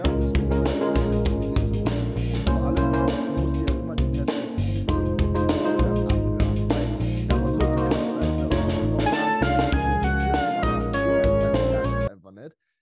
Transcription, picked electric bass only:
X:1
M:4/4
L:1/16
Q:"Swing 16ths" 1/4=99
K:Db
V:1 name="Picked electric bass" clef=bass
D,,2 D,,3 z B,,,2 A,,,2 A,,,2 B,,,2 B,,,2 | C,,2 C,,3 z D,,2 z2 C,,2 z2 =G,,,2 | F,,,2 F,,,3 z B,,,2 A,,,2 A,,,2 B,,,2 B,,,2 | C,,2 C,,3 z E,,2 F,,,2 =A,,,2 z2 C,,2 |
D,,2 D,,3 z B,,,2 A,,,2 A,,,2 B,,,2 B,,,2 |]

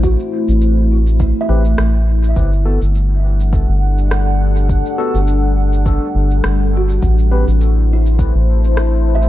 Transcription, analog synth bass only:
X:1
M:4/4
L:1/16
Q:"Swing 16ths" 1/4=103
K:Ador
V:1 name="Analog synth bass" clef=bass
A,,, z2 A,,,6 z A,,,2 A,,,4 | G,,,3 G,,,6 G,,,6- G,,,- | G,,, z2 G,,,6 z G,,,2 G,,,4 | A,,,3 A,,,6 A,,,6- A,,, |]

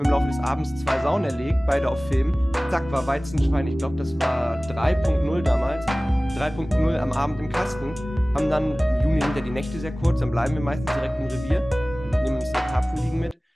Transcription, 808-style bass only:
X:1
M:4/4
L:1/16
Q:1/4=72
K:C#dor
V:1 name="808-style bass" clef=bass
C,,4- C,, G,, C,, C,,3 C,,4 B,,,2 | D,,6- D,, D,,3 =A,,,2 =C,, A,,,3 | G,,,6- G,,, G,,,3 G,,,6 | B,,,6- B,,, B,,,3 B,,,3 B,,,3 |]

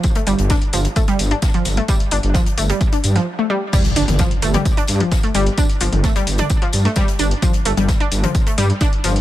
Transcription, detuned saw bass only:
X:1
M:4/4
L:1/16
Q:1/4=130
K:Cdor
V:1 name="Detuned saw bass" clef=bass
z2 G,,, G,,, z2 G,,, z3 G,,, z3 G,,, z | z2 G,,, G,,, z2 G,,, z3 G,, z4 z | z2 G,,, G,,, z2 G,,, z3 G,, z3 G,,, z | z2 G,,, G,,, z2 G,,, z3 G,, z3 G,,, z |
z2 G,,, G,,, z2 G,,, z3 G,, z3 G,,, z |]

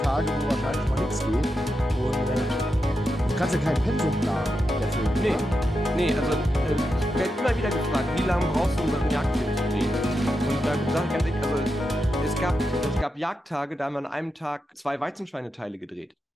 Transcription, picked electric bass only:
X:1
M:4/4
L:1/16
Q:"Swing 16ths" 1/4=129
K:G#dor
V:1 name="Picked electric bass" clef=bass
G,,,4- G,,, z G,,,6- G,,, z B,,, z | G,,,4- G,,, z G,,,6 B,,, z C,, B,,, | G,,,4- G,,, z G,,,6- G,,, z B,,, z | G,,,4- G,,, z G,,,6- G,,, z3 |
G,,,4- G,,, z G,,,6- G,,, z B,,, z | G,,,4- G,,, z G,,,6 F,,,2 D,, z | G,,,4- G,,, z G,,,6- G,,, z B,,, z |]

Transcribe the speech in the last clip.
Tage, wo wahrscheinlich mal nichts geht und äh, natürlich. du kannst ja kein Pensum planen, der Film, nee. oder? Nee, also äh, ich werde immer wieder gefragt, wie lange brauchst du, um so einen Jagdfilm zu drehen? Und da sage ich ganz ehrlich, also es gab, es gab Jagdtage, da haben wir an einem Tag zwei Weizenschweineteile gedreht.